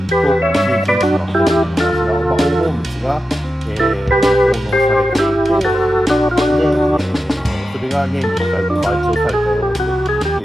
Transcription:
0.09 E2 G4 B4, kick, ride
0.42 C#5 E5
0.54 G2, kick, snare, hi-hat pedal, ride
0.85 B4 D5, ride
1.00 F#2 D4 F#4, kick, ride
1.35 E4 G4
1.46 E2 E4 G4, kick, snare, hi-hat pedal, ride
1.77 F4 A4, snare, ride
1.93 D2
2.39 E2, kick, snare, hi-hat pedal, ride
2.85 B1, kick, ride
3.31 D2, kick, snare, hi-hat pedal, ride
3.61 ride
3.76 C2 E4 A4, kick, ride
4.08 B4, kick
4.12 G4
4.22 B1, kick, snare, hi-hat pedal, ride
4.54 ride
4.69 A1 G4 C5, kick
5.12 G1 F#4, kick, snare, hi-hat pedal, ride
5.18 E4 G4
5.45 ride
5.61 F#1 F#4 A4, kick, ride
6.07 A#1 D4 F#4, kick, snare, hi-hat pedal, ride
6.31 F4
6.37 D4 F#4, snare, ride
6.52 D2
6.99 F#2, snare, hi-hat pedal
7.14 D2, snare
7.29 C2, snare
7.45 G2, kick, crash
7.75 G2
7.91 F#2, kick, hi-hat pedal, ride
8.21 A4, ride
8.37 F2 A#4, kick, ride
8.70 D4
8.83 D2 F4, kick, hi-hat pedal, ride
9.13 A4, ride
9.29 A#1, kick, ride
9.34 G#4
9.62 G4
9.75 C2, kick, hi-hat pedal, ride
9.80 F#4
10.06 G#4, ride
10.21 D#2, kick, snare, ride
10.25 G4

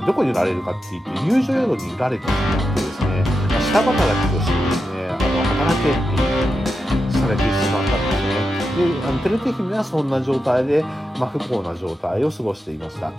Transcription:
0.34 closed hi-hat
0.82 closed hi-hat
1.30 closed hi-hat
1.79 closed hi-hat
2.28 G1 G2 D3 G3, kick, crash
2.52 G1 G2 D3, kick
2.76 snare, crash
3.01 G1 G2 D3, kick
3.25 G1 G2 D3, kick, crash
3.50 D2 D3 A3 D4, kick
3.73 snare, crash
3.98 G1 G2 D3 G3, kick, crash
4.23 G1 G2 D3, kick, crash
4.47 F1 F2 C3 F3, kick
4.71 snare, crash
5.20 C2 C3 G3 C4, kick, crash
5.44 G1 G2 D3 G3, kick
5.69 A#1 A#2 F3 A#3, snare, crash
5.93 G1 G2 D3, kick
6.17 C2 C3 G3 C4, kick, crash
6.41 C2 C3 G3, kick
6.66 snare, crash
6.90 C2 C3 G3, kick
7.14 C2 C3 G3, kick, crash
7.38 G2 G3 D4 G4, kick
7.62 snare, crash
7.87 C2 C3 G3 C4, kick
8.11 G2 G3 D4 G4, kick, crash
8.60 C2 C3 G3 C4, snare, crash
9.08 D#2 D#3 A#3 D#4, kick, crash
9.56 F#2 F#3 C#4 F#4, high tom
9.70 snare
9.81 snare
9.93 kick

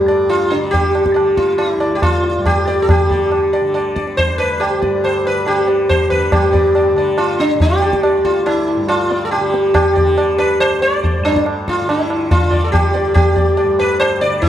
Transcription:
Already playing: D2 G2 D3
0.08 D5, tabla na
0.29 F4, tabla na
0.50 D3 D4, tabla te
0.71 G4, tabla tin, tabla ge
0.95 tabla na
1.06 tabla ke
1.14 D3 D5, tabla na
1.37 F4, tabla ke
1.58 E4, tabla na
1.76 D2
1.80 D5, tabla na
1.95 G4
2.02 F4, tabla na, tabla ge
2.24 tabla te
2.37 G2
2.46 G4, tabla na, tabla ge
2.68 D5, tabla te
2.82 A4
2.89 G4, tabla na, tabla ge
3.00 D3
3.11 D5, tabla ge
3.32 tabla na
3.53 D5, tabla na
3.61 D3
3.74 D5, tabla na
3.96 D5, tabla ke
4.07 tabla te
4.17 C5, tabla tin, tabla ge
4.22 D2
4.38 B4, tabla na
4.60 G4, tabla na
4.82 G2 D5, tabla ke
5.04 C5, tabla na
5.26 B4, tabla na
5.46 D3 G4, tabla na
5.67 D5, tabla te
5.89 C5, tabla na, tabla ge
6.06 D3 B4
6.11 tabla ge
6.32 G2 G4, tabla na, tabla ge
6.53 D5, tabla ge
6.75 D5, tabla na
6.94 D3, tabla na
6.98 D5
7.18 F4, tabla na
7.40 D4, tabla te
7.54 D3
7.60 G4, tabla tin, tabla ge
7.81 D5, tabla na
7.93 tabla ke
8.03 D5, tabla na
8.16 D2
8.25 F4, tabla ke
8.46 E4, tabla na
8.68 tabla na
8.76 G2
8.88 F4, tabla na
9.10 D5, tabla te
9.25 A4
9.31 G4, tabla na
9.38 D3
9.54 tabla te
9.74 G4, tabla na, tabla ge
9.95 D3 D5, tabla ge
10.18 D5, tabla na
10.38 B4, tabla na
10.59 D2 C5, tabla na
10.82 D5, tabla te
11.04 tabla tin, tabla ge
11.20 G2
11.25 D4, tabla na
11.36 tabla ke
11.46 tabla na
11.68 F4, tabla ke
11.81 D3
11.89 E4, tabla na
12.10 tabla na
12.31 F4, tabla na, tabla ge
12.42 D3
12.51 D5, tabla ge
12.64 A4
12.72 G4, tabla na, tabla ge
12.94 D5, tabla te
13.02 D2
13.14 G4, tabla na, tabla ge
13.36 D5, tabla ge
13.57 D5, tabla na
13.63 G2
13.79 B4, tabla na
14.00 C5, tabla na
14.21 D3 D5, tabla te
14.42 E4, tabla tin, tabla ge

